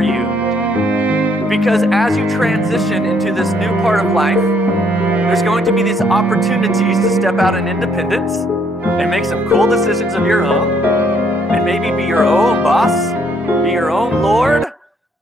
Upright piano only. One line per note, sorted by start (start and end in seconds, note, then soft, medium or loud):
0.00 0.77 F2 soft
0.00 0.77 C3 soft
0.00 0.08 F4 soft
0.00 0.42 C5 soft
0.08 0.61 F4 soft
0.42 0.75 C5 soft
0.74 2.02 G#2 soft
1.09 1.61 D#3 soft
1.41 1.94 D#4 soft
1.74 2.26 C5 soft
2.07 3.34 G#2 soft
2.41 2.93 D#3 soft
2.73 3.25 D#4 soft
3.06 3.38 C5 soft
3.38 4.64 G2 medium
3.71 4.22 G3 soft
4.03 4.55 F4 soft
4.35 4.87 A#4 soft
4.67 5.97 G2 soft
5.00 5.53 G3 soft
5.32 5.87 F4 soft
5.66 6.01 A#4 soft
5.99 7.36 A#2 medium
6.35 6.90 F3 soft
6.69 7.26 F4 soft
7.03 7.40 A#4 soft
7.41 8.81 F2 soft
7.77 8.35 C3 soft
8.13 8.71 D#4 soft
8.49 8.84 G#4 soft
8.83 10.14 F2 soft
8.83 9.47 C5 medium
9.19 9.72 C3 soft
9.51 9.82 G#3 soft
9.51 9.81 C4 soft
9.51 9.82 F4 soft
9.51 10.13 A#4 medium
9.84 10.38 C4 soft
10.16 11.46 F2 soft
10.16 10.48 C5 medium
10.51 11.04 C3 soft
10.51 10.82 C#5 medium
10.83 11.13 G#3 soft
10.83 11.13 C4 soft
10.83 11.13 F4 soft
10.83 11.45 D#5 medium
11.17 11.70 C4 soft
11.49 12.79 F2 soft
11.49 11.80 F5 medium
11.84 12.37 C3 soft
11.84 12.15 C5 medium
12.16 12.47 G#3 soft
12.16 12.47 C4 soft
12.16 12.47 F4 soft
12.16 12.78 D#5 medium
12.51 13.03 C4 soft
12.83 14.10 F2 soft
12.83 13.76 F5 medium
13.15 13.67 C3 soft
13.48 13.77 F4 soft
13.48 13.77 G#4 soft
13.48 13.77 C5 soft
13.79 14.12 C4 soft
14.11 14.64 D#2 medium
14.11 14.64 C5 medium
14.45 14.64 A#2 soft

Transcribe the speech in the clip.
you because as you transition into this new part of life, there's going to be these opportunities to step out in independence and make some cool decisions of your own. and maybe be your own boss, be your own Lord.